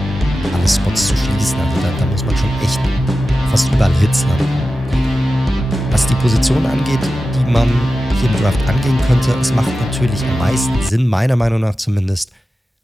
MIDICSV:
0, 0, Header, 1, 4, 480
1, 0, Start_track
1, 0, Tempo, 658617
1, 799, Time_signature, 4, 2, 24, 8
1, 7940, End_track
2, 0, Start_track
2, 0, Title_t, "Distorted electric guitar"
2, 0, Program_c, 0, 30
2, 0, Note_on_c, 0, 43, 104
2, 144, Note_off_c, 0, 43, 0
2, 153, Note_on_c, 0, 50, 98
2, 231, Note_off_c, 0, 50, 0
2, 242, Note_on_c, 0, 41, 100
2, 469, Note_off_c, 0, 41, 0
2, 479, Note_on_c, 0, 43, 104
2, 624, Note_off_c, 0, 43, 0
2, 640, Note_on_c, 0, 45, 106
2, 714, Note_off_c, 0, 45, 0
2, 718, Note_on_c, 0, 43, 103
2, 795, Note_off_c, 0, 43, 0
2, 799, Note_on_c, 0, 48, 107
2, 1273, Note_off_c, 0, 48, 0
2, 1276, Note_on_c, 0, 50, 104
2, 1424, Note_off_c, 0, 50, 0
2, 1434, Note_on_c, 0, 48, 74
2, 1640, Note_off_c, 0, 48, 0
2, 1680, Note_on_c, 0, 48, 106
2, 2060, Note_on_c, 0, 55, 95
2, 2063, Note_off_c, 0, 48, 0
2, 2143, Note_off_c, 0, 55, 0
2, 2150, Note_on_c, 0, 48, 78
2, 2328, Note_off_c, 0, 48, 0
2, 2386, Note_on_c, 0, 48, 102
2, 2700, Note_off_c, 0, 48, 0
2, 2709, Note_on_c, 0, 48, 116
2, 3179, Note_off_c, 0, 48, 0
2, 3182, Note_on_c, 0, 50, 106
2, 3336, Note_off_c, 0, 50, 0
2, 3348, Note_on_c, 0, 48, 79
2, 3557, Note_off_c, 0, 48, 0
2, 3590, Note_on_c, 0, 48, 101
2, 3978, Note_off_c, 0, 48, 0
2, 3992, Note_on_c, 0, 55, 101
2, 4068, Note_off_c, 0, 55, 0
2, 4070, Note_on_c, 0, 48, 76
2, 4248, Note_off_c, 0, 48, 0
2, 4311, Note_on_c, 0, 48, 108
2, 4624, Note_off_c, 0, 48, 0
2, 4633, Note_on_c, 0, 48, 109
2, 5105, Note_off_c, 0, 48, 0
2, 5108, Note_on_c, 0, 50, 109
2, 5258, Note_off_c, 0, 50, 0
2, 5264, Note_on_c, 0, 48, 79
2, 5474, Note_off_c, 0, 48, 0
2, 5494, Note_on_c, 0, 48, 109
2, 5890, Note_off_c, 0, 48, 0
2, 5903, Note_on_c, 0, 55, 99
2, 5983, Note_off_c, 0, 55, 0
2, 5985, Note_on_c, 0, 45, 96
2, 6219, Note_off_c, 0, 45, 0
2, 6233, Note_on_c, 0, 48, 100
2, 6379, Note_off_c, 0, 48, 0
2, 6382, Note_on_c, 0, 50, 106
2, 6463, Note_off_c, 0, 50, 0
2, 6481, Note_on_c, 0, 48, 105
2, 6552, Note_off_c, 0, 48, 0
2, 6561, Note_on_c, 0, 48, 109
2, 7033, Note_off_c, 0, 48, 0
2, 7040, Note_on_c, 0, 50, 101
2, 7185, Note_off_c, 0, 50, 0
2, 7194, Note_on_c, 0, 48, 80
2, 7400, Note_off_c, 0, 48, 0
2, 7440, Note_on_c, 0, 48, 99
2, 7824, Note_off_c, 0, 48, 0
2, 7833, Note_on_c, 0, 55, 100
2, 7910, Note_off_c, 0, 55, 0
2, 7917, Note_on_c, 0, 45, 98
2, 7940, Note_off_c, 0, 45, 0
2, 7940, End_track
3, 0, Start_track
3, 0, Title_t, "Fingered electric bass"
3, 0, Program_c, 1, 33
3, 0, Note_on_c, 1, 31, 93
3, 125, Note_off_c, 1, 31, 0
3, 152, Note_on_c, 1, 38, 91
3, 230, Note_off_c, 1, 38, 0
3, 236, Note_on_c, 1, 29, 94
3, 459, Note_off_c, 1, 29, 0
3, 476, Note_on_c, 1, 31, 93
3, 621, Note_off_c, 1, 31, 0
3, 625, Note_on_c, 1, 33, 94
3, 706, Note_off_c, 1, 33, 0
3, 713, Note_on_c, 1, 31, 96
3, 792, Note_off_c, 1, 31, 0
3, 801, Note_on_c, 1, 36, 104
3, 1250, Note_off_c, 1, 36, 0
3, 1268, Note_on_c, 1, 38, 93
3, 1418, Note_off_c, 1, 38, 0
3, 1437, Note_on_c, 1, 36, 87
3, 1659, Note_off_c, 1, 36, 0
3, 1678, Note_on_c, 1, 36, 100
3, 2044, Note_off_c, 1, 36, 0
3, 2075, Note_on_c, 1, 43, 97
3, 2150, Note_off_c, 1, 43, 0
3, 2153, Note_on_c, 1, 36, 86
3, 2376, Note_off_c, 1, 36, 0
3, 2396, Note_on_c, 1, 36, 91
3, 2695, Note_off_c, 1, 36, 0
3, 2719, Note_on_c, 1, 36, 98
3, 3168, Note_off_c, 1, 36, 0
3, 3201, Note_on_c, 1, 38, 100
3, 3344, Note_off_c, 1, 38, 0
3, 3349, Note_on_c, 1, 36, 89
3, 3574, Note_off_c, 1, 36, 0
3, 3596, Note_on_c, 1, 36, 95
3, 3962, Note_off_c, 1, 36, 0
3, 3993, Note_on_c, 1, 43, 90
3, 4068, Note_off_c, 1, 43, 0
3, 4074, Note_on_c, 1, 36, 82
3, 4296, Note_off_c, 1, 36, 0
3, 4316, Note_on_c, 1, 36, 98
3, 4614, Note_off_c, 1, 36, 0
3, 4635, Note_on_c, 1, 36, 104
3, 5085, Note_off_c, 1, 36, 0
3, 5103, Note_on_c, 1, 38, 97
3, 5254, Note_off_c, 1, 38, 0
3, 5266, Note_on_c, 1, 36, 85
3, 5492, Note_off_c, 1, 36, 0
3, 5511, Note_on_c, 1, 36, 98
3, 5880, Note_off_c, 1, 36, 0
3, 5904, Note_on_c, 1, 43, 95
3, 5983, Note_off_c, 1, 43, 0
3, 5992, Note_on_c, 1, 33, 98
3, 6215, Note_off_c, 1, 33, 0
3, 6230, Note_on_c, 1, 36, 93
3, 6376, Note_off_c, 1, 36, 0
3, 6388, Note_on_c, 1, 38, 97
3, 6465, Note_off_c, 1, 38, 0
3, 6473, Note_on_c, 1, 36, 105
3, 6549, Note_off_c, 1, 36, 0
3, 6555, Note_on_c, 1, 36, 99
3, 7006, Note_off_c, 1, 36, 0
3, 7032, Note_on_c, 1, 38, 95
3, 7179, Note_off_c, 1, 38, 0
3, 7185, Note_on_c, 1, 36, 90
3, 7411, Note_off_c, 1, 36, 0
3, 7427, Note_on_c, 1, 36, 95
3, 7799, Note_off_c, 1, 36, 0
3, 7832, Note_on_c, 1, 43, 99
3, 7903, Note_off_c, 1, 43, 0
3, 7907, Note_on_c, 1, 33, 87
3, 7940, Note_off_c, 1, 33, 0
3, 7940, End_track
4, 0, Start_track
4, 0, Title_t, "Drums"
4, 154, Note_on_c, 9, 36, 107
4, 227, Note_off_c, 9, 36, 0
4, 314, Note_on_c, 9, 49, 64
4, 326, Note_on_c, 9, 38, 107
4, 387, Note_off_c, 9, 49, 0
4, 399, Note_off_c, 9, 38, 0
4, 477, Note_on_c, 9, 36, 111
4, 489, Note_on_c, 9, 38, 36
4, 550, Note_off_c, 9, 36, 0
4, 562, Note_off_c, 9, 38, 0
4, 800, Note_on_c, 9, 49, 66
4, 802, Note_on_c, 9, 36, 118
4, 873, Note_off_c, 9, 49, 0
4, 875, Note_off_c, 9, 36, 0
4, 1274, Note_on_c, 9, 49, 64
4, 1286, Note_on_c, 9, 38, 118
4, 1347, Note_off_c, 9, 49, 0
4, 1359, Note_off_c, 9, 38, 0
4, 1678, Note_on_c, 9, 36, 112
4, 1751, Note_off_c, 9, 36, 0
4, 1759, Note_on_c, 9, 49, 61
4, 1832, Note_off_c, 9, 49, 0
4, 2073, Note_on_c, 9, 36, 97
4, 2146, Note_off_c, 9, 36, 0
4, 2237, Note_on_c, 9, 49, 62
4, 2249, Note_on_c, 9, 38, 112
4, 2310, Note_off_c, 9, 49, 0
4, 2322, Note_off_c, 9, 38, 0
4, 2397, Note_on_c, 9, 36, 109
4, 2413, Note_on_c, 9, 38, 35
4, 2470, Note_off_c, 9, 36, 0
4, 2486, Note_off_c, 9, 38, 0
4, 2716, Note_on_c, 9, 49, 77
4, 2718, Note_on_c, 9, 36, 116
4, 2789, Note_off_c, 9, 49, 0
4, 2791, Note_off_c, 9, 36, 0
4, 3197, Note_on_c, 9, 49, 65
4, 3209, Note_on_c, 9, 38, 125
4, 3270, Note_off_c, 9, 49, 0
4, 3281, Note_off_c, 9, 38, 0
4, 3592, Note_on_c, 9, 36, 103
4, 3665, Note_off_c, 9, 36, 0
4, 3673, Note_on_c, 9, 49, 67
4, 3746, Note_off_c, 9, 49, 0
4, 3989, Note_on_c, 9, 36, 103
4, 4062, Note_off_c, 9, 36, 0
4, 4159, Note_on_c, 9, 49, 63
4, 4171, Note_on_c, 9, 38, 110
4, 4232, Note_off_c, 9, 49, 0
4, 4244, Note_off_c, 9, 38, 0
4, 4312, Note_on_c, 9, 36, 109
4, 4329, Note_on_c, 9, 38, 34
4, 4385, Note_off_c, 9, 36, 0
4, 4402, Note_off_c, 9, 38, 0
4, 4635, Note_on_c, 9, 36, 114
4, 4636, Note_on_c, 9, 49, 65
4, 4708, Note_off_c, 9, 36, 0
4, 4709, Note_off_c, 9, 49, 0
4, 5108, Note_on_c, 9, 49, 60
4, 5120, Note_on_c, 9, 38, 117
4, 5181, Note_off_c, 9, 49, 0
4, 5193, Note_off_c, 9, 38, 0
4, 5511, Note_on_c, 9, 36, 111
4, 5583, Note_off_c, 9, 36, 0
4, 5598, Note_on_c, 9, 49, 60
4, 5671, Note_off_c, 9, 49, 0
4, 5906, Note_on_c, 9, 36, 108
4, 5979, Note_off_c, 9, 36, 0
4, 6069, Note_on_c, 9, 49, 60
4, 6080, Note_on_c, 9, 38, 113
4, 6142, Note_off_c, 9, 49, 0
4, 6153, Note_off_c, 9, 38, 0
4, 6229, Note_on_c, 9, 36, 110
4, 6302, Note_off_c, 9, 36, 0
4, 6554, Note_on_c, 9, 36, 118
4, 6557, Note_on_c, 9, 49, 70
4, 6627, Note_off_c, 9, 36, 0
4, 6630, Note_off_c, 9, 49, 0
4, 7033, Note_on_c, 9, 49, 64
4, 7045, Note_on_c, 9, 38, 116
4, 7106, Note_off_c, 9, 49, 0
4, 7118, Note_off_c, 9, 38, 0
4, 7517, Note_on_c, 9, 48, 65
4, 7590, Note_off_c, 9, 48, 0
4, 7831, Note_on_c, 9, 36, 72
4, 7904, Note_off_c, 9, 36, 0
4, 7940, End_track
0, 0, End_of_file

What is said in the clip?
alle Spots zu schließen. Also da, da muss man schon echt fast überall Hits landen. Was die Position angeht, die man hier im Draft angehen könnte, es macht natürlich am meisten Sinn, meiner Meinung nach zumindest,